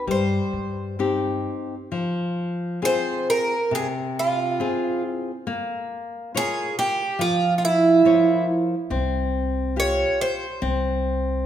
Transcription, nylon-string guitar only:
0.07 0.97 G3 medium
0.99 1.73 C4 soft
0.99 1.74 D#4 soft
0.99 1.74 G4 medium
1.92 2.79 F3 medium
2.82 3.54 C4 soft
2.82 3.54 F4 soft
2.82 3.54 G#4 soft
3.71 4.58 C3 medium
4.60 5.30 C4 medium
4.60 5.30 F4 soft
4.60 5.31 G#4 medium
5.47 6.31 A#3 medium
6.34 7.02 F4 soft
6.34 7.02 A#4 soft
6.34 7.03 C#5 medium
7.19 8.01 F3 medium
8.05 8.74 F3 medium
8.05 8.74 A#4 soft
8.05 8.74 C#5 medium
8.91 9.74 C4 medium
9.76 10.45 F4 soft
9.76 10.45 G4 soft
10.62 11.45 C4 medium

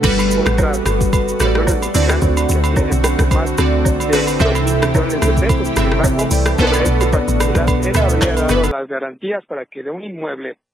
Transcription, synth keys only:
0.03 0.91 G3 loud
0.03 0.92 F#4 loud
0.03 0.92 A4 loud
0.03 0.92 B4 loud
1.40 1.94 G3 medium
1.40 1.95 F#4 medium
1.40 1.95 A4 medium
1.40 1.95 D5 loud
1.94 2.82 D3 loud
1.94 2.83 C4 medium
1.94 2.02 E4 medium
1.94 2.83 D5 loud
2.02 2.86 F#4 medium
3.58 4.03 D3 medium
3.58 4.03 C4 medium
3.58 4.04 F#4 medium
3.58 4.04 D5 loud
4.12 4.35 D3 medium
4.12 4.35 C4 medium
4.12 4.36 F#4 medium
4.12 4.36 B4 loud
4.39 5.28 C3 loud
4.39 5.28 C4 loud
4.39 5.28 A4 loud
4.39 5.29 E5 loud
5.76 6.43 C3 medium
5.76 6.43 C4 medium
5.76 6.44 A4 medium
5.76 6.05 E5 loud
6.20 6.31 B4 medium
6.20 6.31 E5 medium
6.32 6.46 D5 medium
6.32 6.46 G5 medium
6.47 6.73 E5 medium
6.47 6.72 A5 medium
6.58 7.46 B2 loud
6.58 7.47 B3 loud
6.58 7.47 A4 loud
6.58 6.67 C5 loud
6.67 7.50 D5 loud
7.94 8.39 B2 medium
7.94 8.40 B3 medium
7.94 8.40 A4 medium
7.94 8.40 E5 loud
8.49 8.71 B2 medium
8.49 8.71 B3 medium
8.49 8.71 A4 medium
8.49 8.71 B4 loud

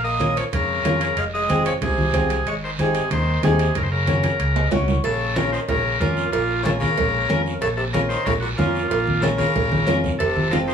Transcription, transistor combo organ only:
0.04 0.37 D#5 medium
0.37 0.44 C#5 medium
0.54 1.20 A#4 medium
1.18 1.25 F5 loud
1.34 1.63 D#5 medium
1.66 1.73 C#5 medium
1.83 2.49 G#4 medium
2.48 2.55 C#5 medium
2.64 2.71 C5 medium
2.80 3.09 G#4 medium
3.13 3.42 C5 loud
3.45 3.77 G#4 medium
3.77 3.83 A#4 medium
3.83 3.90 C5 medium
3.92 4.69 A#4 medium
5.04 5.37 A4 loud
5.36 5.51 A#4 medium
5.52 5.60 C5 medium
5.69 5.99 A#4 loud
6.00 6.31 F4 medium
6.32 6.63 F4 medium
6.65 6.72 A4 medium
6.81 7.42 A#4 loud
7.62 7.69 A4 loud
7.77 7.84 A4 medium
7.93 8.01 A#4 medium
8.09 8.26 C5 medium
8.25 8.33 A#4 loud
8.40 8.48 F#4 medium
8.58 8.87 F4 medium
8.88 9.23 F4 medium
9.21 9.29 A4 medium
9.38 9.99 A#4 medium
10.19 10.53 A4 loud
10.51 10.58 A#4 medium
10.68 10.74 C5 medium

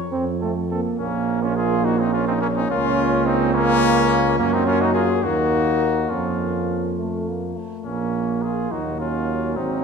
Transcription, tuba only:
0.11 0.85 F2 medium
1.00 2.66 A#1 medium
2.70 4.41 C#2 medium
4.40 5.23 F#2 medium
5.24 6.09 D#2 medium
6.11 7.54 F2 medium
7.85 8.67 A#1 medium
8.72 9.58 D#2 medium
9.56 9.83 G#1 medium

